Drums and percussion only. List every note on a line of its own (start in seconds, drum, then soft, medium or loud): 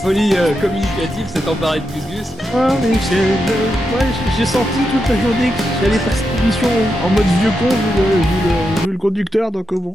0.05 open hi-hat soft
0.31 snare loud
0.31 open hi-hat medium
0.58 open hi-hat medium
0.83 kick loud
0.83 open hi-hat medium
1.10 open hi-hat medium
1.35 snare loud
1.35 open hi-hat medium
1.63 open hi-hat medium
1.89 open hi-hat medium
2.16 open hi-hat medium
2.43 snare medium
2.69 snare medium
2.81 snare medium
2.94 kick loud
2.94 crash loud
3.47 snare loud
3.47 open hi-hat medium
3.74 kick medium
3.88 snare soft
4.00 kick loud
4.00 open hi-hat medium
4.27 kick medium
4.42 snare soft
4.54 snare loud
4.54 open hi-hat medium
5.06 kick loud
5.06 open hi-hat medium
5.59 snare loud
5.59 open hi-hat medium
5.85 kick medium
5.99 snare soft
6.12 kick loud
6.12 open hi-hat medium
6.38 kick medium
6.63 snare loud
6.63 open hi-hat medium
7.17 kick loud
7.17 crash loud
7.70 snare loud
7.70 open hi-hat medium
7.97 kick medium
8.11 snare soft
8.23 kick loud
8.23 open hi-hat medium
8.50 kick medium
8.76 snare loud
8.76 open hi-hat medium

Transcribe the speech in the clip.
folie euh, communicative s'est emparée de Gus Gus. Ah, mais j'ai, j'ai, ouais, senti toute la journée que j'allais passer l'émission en mode vieux con vu le, vu le, vu le conducteur, donc euh, bon.